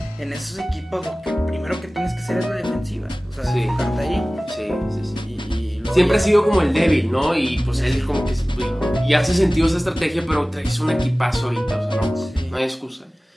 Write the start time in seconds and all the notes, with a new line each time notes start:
Already playing: E5
0.00 A1, brush sweep, kick
0.34 snare, hi-hat pedal
0.57 F#5, muted upright bass stroke, snare
0.69 E2, brush sweep, kick
1.02 E5, snare, hi-hat pedal
1.26 G3 A#3 C#4 D#4, muted upright bass stroke, snare
1.38 D#2, brush sweep, kick
1.71 snare, hi-hat pedal
1.96 F#5
2.06 A#1, brush sweep, kick
2.28 G3 A#3 C#4 D#4
2.40 D#5, snare, hi-hat pedal
2.63 F#3 A#3 B3 D#4, muted upright bass stroke, snare
2.75 G#1, brush sweep, kick
3.09 F#1, snare, hi-hat pedal
3.32 snare
3.44 B1 G#5, brush sweep, kick
3.69 A#5
3.78 F#3 A#3 B3 D#4, snare, hi-hat pedal
3.82 G#5
4.01 D2 G5, snare
4.13 D#2 F#3 A3 C#4 D#4 F#5, brush sweep, kick
4.38 E5
4.47 D#5, snare, hi-hat pedal
4.69 D#2 F#3 A3 C4 E4 C5
4.82 G#1, brush sweep, kick
5.15 snare, hi-hat pedal
5.38 snare
5.50 C#2, brush sweep, kick, snare
5.84 B1 B4, kick, snare, hi-hat pedal
6.09 C#5
6.19 E2, brush sweep, kick, snare
6.23 E5
6.43 C#5
6.52 D#2, kick, snare, hi-hat pedal
6.75 E3 G#3 A3 C#4, snare
6.87 F#2, brush sweep, kick, snare
7.21 E2, kick, snare, hi-hat pedal
7.44 snare
7.56 B1, brush sweep, kick, snare
7.90 G1, kick, snare, hi-hat pedal
8.13 F#3 G#3 B3 D#4, snare
8.25 E1, brush sweep, kick, snare
8.37 snare
8.48 snare
8.59 G#1 B4, kick, snare, hi-hat pedal
8.81 F#3 G#3 B3 D#4 C#5, snare
8.93 B1 E5, brush sweep, kick, snare
9.17 C#5
9.28 D#2, kick, snare, hi-hat pedal
9.39 B1
9.50 G#1, snare
9.62 C#2, brush sweep, kick, snare
9.73 B1
9.84 G#1
9.96 E2, kick, snare, hi-hat pedal
10.19 snare
10.30 F#2, brush sweep, kick, snare
10.64 A#2, kick, snare, hi-hat pedal
10.87 F#3 A#3 C#4 D#4, snare
10.99 B2, brush sweep, kick, snare
11.33 A#2 A#4, kick, snare, hi-hat pedal
11.55 B4, snare
11.67 G#2 D#5, brush sweep, kick, snare
11.90 C#5, snare
12.01 F#2 F#3 A#3 C#4 D#4, kick, snare, hi-hat pedal
12.36 E2, brush sweep, kick, snare